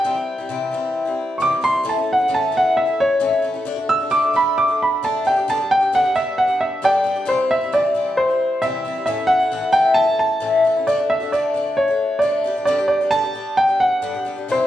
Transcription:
Already playing: grand piano G5
0.04 steel-string acoustic guitar C3 E3 G3 C4 E4
0.14 steel-string acoustic guitar G3 C4 E4
0.38 steel-string acoustic guitar G3 C4 E4
0.49 steel-string acoustic guitar C3 E3 G3 C4 E4
0.72 steel-string acoustic guitar E3 G3 C4 E4
1.05 steel-string acoustic guitar G3 C4 E4
1.38 steel-string acoustic guitar C3 E3 G3 C4 E4, grand piano C#6 D6
1.51 steel-string acoustic guitar G3 C4 E4
1.61 steel-string acoustic guitar E3 G3 C4 E4, grand piano C6
1.73 steel-string acoustic guitar G3 C4 E4
1.84 steel-string acoustic guitar A2 E3 A3 C#4 E4
1.89 grand piano A5
1.96 steel-string acoustic guitar A3 C#4 E4
2.13 grand piano F#5
2.19 steel-string acoustic guitar A3 C#4 E4
2.28 steel-string acoustic guitar A2 E3 A3 C#4 E4
2.34 grand piano A5
2.52 steel-string acoustic guitar E3 A3 C#4 E4
2.57 grand piano F#5
2.77 grand piano E5
2.86 steel-string acoustic guitar A3 C#4 E4
3.00 grand piano C#5
3.20 steel-string acoustic guitar A2 E3 A3 C#4 E4
3.31 steel-string acoustic guitar A3 C#4 E4
3.42 steel-string acoustic guitar E3 A3 C#4 E4
3.54 steel-string acoustic guitar A3 C#4 E4
3.65 steel-string acoustic guitar D3 A3 D4 F#4
3.76 steel-string acoustic guitar A3 D4 F#4
3.89 grand piano E6
4.00 steel-string acoustic guitar A3 D4 F#4
4.10 steel-string acoustic guitar D3 A3 D4 F#4, grand piano D6
4.22 steel-string acoustic guitar A3 D4 F#4
4.33 steel-string acoustic guitar D3 A3 D4 F#4, grand piano B5
4.58 grand piano D6
4.68 steel-string acoustic guitar A3 D4 F#4
4.83 grand piano B5
5.03 steel-string acoustic guitar D3 A3 D4 F#4, grand piano A5
5.25 steel-string acoustic guitar G3 B3 D4 G4, grand piano G5
5.37 steel-string acoustic guitar G3 B3 D4 G4
5.48 steel-string acoustic guitar G2 D3 G3 B3 D4 G4, grand piano A5
5.59 steel-string acoustic guitar G3 B3 D4 G4
5.71 grand piano G5
5.81 steel-string acoustic guitar G3 B3 D4 G4
5.93 steel-string acoustic guitar G2 D3 G3 B3 D4 G4, grand piano F#5
6.03 steel-string acoustic guitar G3 B3 D4 G4
6.15 steel-string acoustic guitar G3 B3 D4 G4, grand piano E5
6.38 grand piano F#5
6.47 steel-string acoustic guitar G3 B3 D4 G4
6.61 grand piano E5
6.82 steel-string acoustic guitar G2 D3 G3 B3 D4 G4, grand piano D5 G5
7.04 steel-string acoustic guitar G3 B3 D4 G4
7.16 steel-string acoustic guitar G3 B3 D4 G4
7.25 steel-string acoustic guitar C3 E3 G3 C4 E4, grand piano C5
7.38 steel-string acoustic guitar G3 C4 E4
7.51 grand piano E5
7.61 steel-string acoustic guitar G3 C4 E4
7.72 steel-string acoustic guitar C3 E3 G3 C4 E4, grand piano D5
7.83 steel-string acoustic guitar G3 C4 E4
7.94 steel-string acoustic guitar E3 G3 C4 E4
8.17 grand piano C5
8.29 steel-string acoustic guitar G3 C4 E4
8.62 steel-string acoustic guitar C3 E3 G3 C4 E4, grand piano E5
8.85 steel-string acoustic guitar E3 G3 C4 E4
8.95 steel-string acoustic guitar G3 C4 E4
9.06 steel-string acoustic guitar A2 E3 A3 C#4 E4, grand piano E5
9.18 steel-string acoustic guitar A3 C#4 E4
9.27 grand piano F#5
9.40 steel-string acoustic guitar A3 C#4 E4
9.52 steel-string acoustic guitar A2 E3 A3 C#4 E4
9.61 steel-string acoustic guitar A3 C#4 E4
9.72 steel-string acoustic guitar E3 A3 C#4 E4, grand piano G5
9.94 grand piano A5
10.07 steel-string acoustic guitar A3 C#4 E4
10.19 grand piano A5
10.40 steel-string acoustic guitar A2 E3 A3 C#4 E4
10.64 steel-string acoustic guitar E3 A3 C#4 E4
10.77 steel-string acoustic guitar A3 C#4 E4
10.87 steel-string acoustic guitar D3 A3 D4 F#4, grand piano D5
10.98 steel-string acoustic guitar A3 D4 F#4
11.10 grand piano E5
11.20 steel-string acoustic guitar A3 D4 F#4
11.32 steel-string acoustic guitar D3 A3 D4 F#4, grand piano D5
11.54 steel-string acoustic guitar D3 A3 D4 F#4
11.77 grand piano C#5
11.88 steel-string acoustic guitar A3 D4 F#4
12.19 steel-string acoustic guitar D3 A3 D4, grand piano D5
12.24 steel-string acoustic guitar F#4
12.44 steel-string acoustic guitar G3 B3 D4 G4
12.56 steel-string acoustic guitar G3 B3 D4 G4
12.65 steel-string acoustic guitar G2 D3 G3 B3 D4 G4, grand piano D5
12.79 steel-string acoustic guitar G3 B3 D4 G4
12.88 grand piano D5
13.01 steel-string acoustic guitar G3 B3 D4 G4
13.11 steel-string acoustic guitar G2 D3 G3 B3 D4 G4, grand piano A5
13.23 steel-string acoustic guitar G3 B3 D4 G4
13.33 steel-string acoustic guitar G3 B3 D4 G4
13.57 grand piano G5
13.67 steel-string acoustic guitar G3 B3 D4 G4
13.80 grand piano F#5
14.02 steel-string acoustic guitar G2 D3 G3 B3 D4 G4
14.14 steel-string acoustic guitar G3 B3 D4 G4
14.25 steel-string acoustic guitar G3 B3 D4 G4
14.36 steel-string acoustic guitar G3 B3 D4 G4
14.48 steel-string acoustic guitar C3 E3 G3 C4 E4, grand piano C5
14.60 steel-string acoustic guitar G3 C4 E4

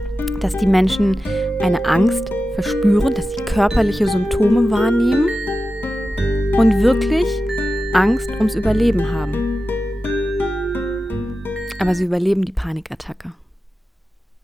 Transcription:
Already playing: upright bass G1, vibraphone A#4
0.19 nylon-string guitar D4
0.54 nylon-string guitar G4
0.89 nylon-string guitar C4
1.25 upright bass G1, nylon-string guitar D4, vibraphone C5
1.60 nylon-string guitar G4
1.95 nylon-string guitar A#3
2.31 nylon-string guitar A#4
2.66 nylon-string guitar D4, vibraphone A#4
3.01 nylon-string guitar G4
3.37 nylon-string guitar C4
3.71 upright bass G1, nylon-string guitar D4, vibraphone A4
4.05 vibraphone G4, nylon-string guitar G4
4.42 nylon-string guitar A#3
4.75 vibraphone F4, nylon-string guitar A#4
5.12 nylon-string guitar D4, vibraphone A4
5.28 crotales A#6
5.47 nylon-string guitar G4
5.83 nylon-string guitar C4
6.17 upright bass G1, nylon-string guitar D4, vibraphone G4
6.53 nylon-string guitar G4
6.87 nylon-string guitar A#3
7.22 nylon-string guitar A#4
7.49 crotales A6
7.58 nylon-string guitar D4
7.93 nylon-string guitar G4
8.28 nylon-string guitar C4
8.63 upright bass G1, nylon-string guitar D4
8.99 nylon-string guitar G4
9.33 nylon-string guitar A#3
9.69 nylon-string guitar A#4
10.04 nylon-string guitar D4, vibraphone G4, crotales G6
10.40 vibraphone F4, nylon-string guitar G4
10.75 nylon-string guitar C4
11.10 upright bass G1, nylon-string guitar A#3
11.45 nylon-string guitar A#4
11.56 crotales A#6
11.80 nylon-string guitar D4

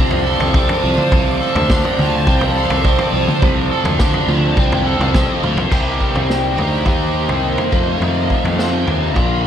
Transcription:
Already playing: fingered electric bass C2, overdriven electric guitar C3 F3 C4 D4 A4, string section C5 D5 F5 A5
0.11 floor tom
0.26 overdriven electric guitar A4
0.40 fingered electric bass C2, floor tom
0.54 overdriven electric guitar C4, kick
0.69 floor tom
0.83 fingered electric bass C2, overdriven electric guitar F3
0.98 mid tom
1.12 fingered electric bass C2, overdriven electric guitar C3, kick, floor tom
1.41 overdriven electric guitar A4
1.55 fingered electric bass D2, floor tom
1.70 overdriven electric guitar D4, kick, snare
1.85 floor tom
1.98 fingered electric bass D2, overdriven electric guitar F3, mid tom
2.27 fingered electric bass C2, overdriven electric guitar C4, kick
2.41 floor tom
2.57 overdriven electric guitar A4
2.70 fingered electric bass C2, floor tom
2.85 overdriven electric guitar C4, kick
2.99 floor tom
3.12 fingered electric bass C2, overdriven electric guitar F3
3.28 mid tom
3.42 fingered electric bass C2, overdriven electric guitar C3, kick, floor tom
3.71 overdriven electric guitar A4
3.84 fingered electric bass D2, floor tom
3.99 overdriven electric guitar D4, kick, snare, mid tom
4.14 floor tom
4.26 fingered electric bass D2, overdriven electric guitar F3, mid tom
4.56 fingered electric bass C2, overdriven electric guitar C4, kick
4.72 floor tom
4.86 overdriven electric guitar A4
4.99 fingered electric bass C2, floor tom
5.14 overdriven electric guitar C4, kick, snare
5.42 fingered electric bass D2, overdriven electric guitar F3, mid tom
5.56 fingered electric bass C2, floor tom
5.71 fingered electric bass C2, overdriven electric guitar C3 D#3 G3 C4 G4, string section C5 D#5 G5 A#5, kick, floor tom, crash
6.00 kick
6.14 fingered electric bass C2, floor tom
6.30 snare
6.56 fingered electric bass D2, overdriven electric guitar C3 D#3 G3 C4 G4, floor tom
6.85 fingered electric bass D#2, overdriven electric guitar D#3 A#3 D#4 G4, kick, floor tom
7.29 fingered electric bass C2, floor tom
7.58 floor tom
7.71 overdriven electric guitar F2 C3 D#3 A3 D#4 F4, fingered electric bass F2, string section F5 A5, kick
8.00 fingered electric bass F2, floor tom
8.30 kick
8.44 fingered electric bass F2, floor tom
8.58 overdriven electric guitar F2 C3 D#3 A3 D#4 F4, snare
8.87 fingered electric bass D#2, floor tom
9.15 fingered electric bass A#1, overdriven electric guitar A#2 D3 A#3 D4 F4, string section A#4 D5 F5 A#5, kick, floor tom

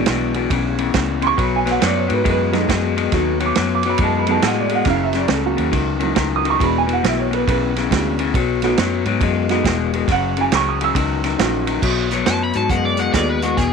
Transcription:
Already playing: upright piano E3 G#3 B3 D4
0.06 fingered electric bass B1, clean electric guitar E2 B2, snare, ride
0.34 clean electric guitar E2 B2, ride
0.50 fingered electric bass B1, clean electric guitar E2 C#3, kick, ride
0.78 clean electric guitar E2 C#3, ride
0.94 fingered electric bass C#2, clean electric guitar E2 C#3, kick, snare, ride
1.22 clean electric guitar E2 C#3, upright piano C6, ride
1.27 upright piano C#6
1.37 fingered electric bass B1, clean electric guitar B2 F#3, upright piano B5, kick, ride
1.56 upright piano G#5
1.66 clean electric guitar B2 F#3, snare, ride
1.71 upright piano F#5
1.81 fingered electric bass F#2, clean electric guitar B2 F#3, snare, ride
1.86 upright piano D5
1.97 upright piano C#5
2.08 fingered electric bass G#2, clean electric guitar B2 F#3, ride
2.14 upright piano B4
2.24 fingered electric bass F#2, clean electric guitar B2 G#3, kick, ride
2.30 upright piano B4
2.52 clean electric guitar B2 G#3, upright piano F#3 A3 B3 D#4, snare, ride
2.69 fingered electric bass F#2, clean electric guitar B2 G#3, kick, snare, ride
2.96 clean electric guitar B2 G#3, ride
3.12 fingered electric bass D#2, clean electric guitar B2 F#3, upright piano F#3 A3 B3 D#4, kick, snare, ride
3.40 clean electric guitar B2 F#3, ride
3.46 upright piano D6
3.55 fingered electric bass F#2, clean electric guitar B2 F#3, snare, ride
3.75 upright piano D6
3.83 clean electric guitar B2 F#3, ride
3.90 upright piano B5
3.98 fingered electric bass F#2, clean electric guitar B2 G#3, kick, ride
4.04 upright piano A5
4.19 upright piano B5
4.27 clean electric guitar B2 G#3, upright piano F#3 A3 B3 D#4, ride
4.31 upright piano A5
4.42 fingered electric bass A2, clean electric guitar B2 G#3, upright piano F#5, snare, ride
4.60 upright piano D5
4.69 clean electric guitar B2 G#3, ride
4.75 upright piano F#5
4.85 fingered electric bass F#1, clean electric guitar F#2 C#3, upright piano F#3 A#3 C#4 E4, kick, snare, ride
4.89 upright piano F5
5.03 upright piano E5
5.13 clean electric guitar F#2 C#3, snare, ride
5.18 upright piano D5
5.28 fingered electric bass C#2, clean electric guitar F#2 C#3, snare, ride
5.33 upright piano A4
5.46 upright piano A#3 F#4
5.57 fingered electric bass D#2, clean electric guitar F#2 C#3, ride
5.72 fingered electric bass C#2, clean electric guitar F#2 D#3, kick, ride
6.00 clean electric guitar F#2 D#3, upright piano F#3 A#3 C#4 E4, ride
6.15 fingered electric bass C#2, clean electric guitar F#2 D#3, kick, snare, ride
6.36 upright piano D#6
6.44 clean electric guitar F#2 D#3, ride
6.50 upright piano C#6
6.59 fingered electric bass E1, clean electric guitar E2 B2, upright piano G#3 B3 D4 E4, kick, ride
6.64 upright piano B5
6.78 upright piano G#5
6.87 clean electric guitar E2 B2, ride
6.93 upright piano F#5
7.03 fingered electric bass B1, clean electric guitar E2 B2, snare, ride
7.08 upright piano E5
7.19 upright piano C#5
7.31 clean electric guitar E2 B2, upright piano B4, ride
7.47 fingered electric bass B1, clean electric guitar E2 C#3, upright piano B4, kick, ride
7.76 clean electric guitar E2 C#3, snare, ride
7.91 fingered electric bass D2, clean electric guitar E2 C#3, upright piano G#3 B3 D4 F#4, kick, snare, ride
8.19 clean electric guitar E2 C#3, ride
8.34 fingered electric bass B1, clean electric guitar B2 F#3, kick, ride
8.62 clean electric guitar B2 F#3, upright piano A3 B3 D#4 F#4, snare, ride
8.77 fingered electric bass F#2, clean electric guitar B2 F#3, snare, ride
9.05 fingered electric bass G#2, clean electric guitar B2 F#3, ride
9.21 fingered electric bass F#2, clean electric guitar B2 G#3, kick, ride
9.49 clean electric guitar B2 G#3, upright piano A3 B3 D#4 F#4, snare, ride
9.64 fingered electric bass E1, clean electric guitar B2 G#3, kick, snare, ride
9.93 clean electric guitar B2 G#3, ride
10.08 fingered electric bass F#1, clean electric guitar F#2 C#3, upright piano F#5, kick, snare, ride
10.37 clean electric guitar F#2 C#3, ride
10.41 upright piano G#5
10.52 fingered electric bass C#2, clean electric guitar F#2 C#3, upright piano C#6, snare, ride
10.69 upright piano D#6
10.81 clean electric guitar F#2 C#3, upright piano E6, ride
10.95 fingered electric bass C#2, clean electric guitar F#2 D#3, kick, ride
11.24 clean electric guitar F#2 D#3, snare, ride
11.38 fingered electric bass A#1, clean electric guitar F#2 D#3, upright piano A#3 C#4 E4 F#4, snare, ride
11.67 clean electric guitar F#2 D#3, ride
11.82 fingered electric bass B1, clean electric guitar B2 F#3, kick, crash
12.11 clean electric guitar B2 F#3, snare, closed hi-hat
12.26 fingered electric bass F#2, clean electric guitar B2 F#3, overdriven electric guitar A5, snare, closed hi-hat
12.44 overdriven electric guitar B5
12.53 fingered electric bass G#2, clean electric guitar B2 F#3, overdriven electric guitar A5, closed hi-hat
12.70 fingered electric bass F#2, clean electric guitar B2 G#3, overdriven electric guitar F#5, kick, closed hi-hat
12.85 overdriven electric guitar D5
12.97 clean electric guitar B2 G#3, overdriven electric guitar F#5, closed hi-hat
13.13 fingered electric bass D#2, clean electric guitar B2 G#3, upright piano A3 B3 D#4 F#4 A4, overdriven electric guitar D5, kick, snare, closed hi-hat
13.29 overdriven electric guitar B4
13.42 clean electric guitar B2 G#3, overdriven electric guitar F#4, closed hi-hat
13.57 fingered electric bass E1, clean electric guitar E2 B2, overdriven electric guitar G#4, kick, snare, closed hi-hat

